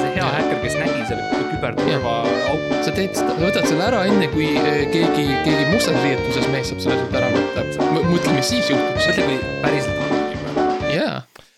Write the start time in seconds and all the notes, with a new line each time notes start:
Already playing: C5
0.16 A1, kick
0.27 snare
0.38 A3 D4 F#4 D5, snare
0.51 snare
0.62 D2 D#5, kick
0.75 D5
0.85 A3 D4 A4 D5, snare
1.01 G5
1.08 G#1 F#5, kick
1.30 A3 D4 F#4, snare
1.55 G1, kick
1.77 B3 D4 G4 C5, snare
2.01 D2, kick
2.24 B3 D4 G4 D5, snare
2.35 D#5
2.46 D2 D5, kick
2.70 A3 D4 F#4, snare
2.94 G#1, kick
3.15 A3 D4 F#4, snare
3.28 snare
3.40 G1 D5, kick
3.63 A#3 D4 G4 C5, snare
3.75 snare
3.86 C2, kick
4.08 A#3 D4 G4 A#4, snare
4.32 D2 A4, kick
4.44 snare
4.55 A3 D4 F#4 A#4, snare
4.79 A#1 A4, kick
4.90 snare
5.01 A3 D4 F#4, snare
5.25 D#2 G4, kick
5.48 A#3 D#4 G4 D#5, snare
5.71 A#1 D5, kick
5.84 C5
5.89 A#4 C5
5.93 A#3 D#4 F#4 A#4, snare
6.18 D#2, kick
6.29 snare
6.39 A#3 D#4 G4, snare
6.64 F#2, kick
6.86 A#3 D#4 G4, snare
7.00 snare
7.11 G2 D5, kick
7.32 A#3 D4 G4 C5, snare
7.46 snare
7.57 D2, kick
7.78 A#3 D4 F#4 A#4, snare
8.03 D2 C5, kick
8.15 snare
8.25 A3 D4 F#4 D5, snare
8.49 A#1 D5, kick, snare
8.61 snare
8.71 A3 D4 F#4, snare
8.95 D#2 D#5, kick
9.18 A#3 D#4 G4 D5, snare
9.30 C5, snare
9.41 C#2, kick
9.64 A#3 D#4 G4 D5, snare
9.78 snare
9.88 D2, kick
10.00 snare
10.09 A3 D4 F#4, snare
10.23 snare
10.34 D2, kick, snare
10.46 snare
10.56 A3 D4 F#4, snare
10.69 snare
10.80 G1 D5, kick, crash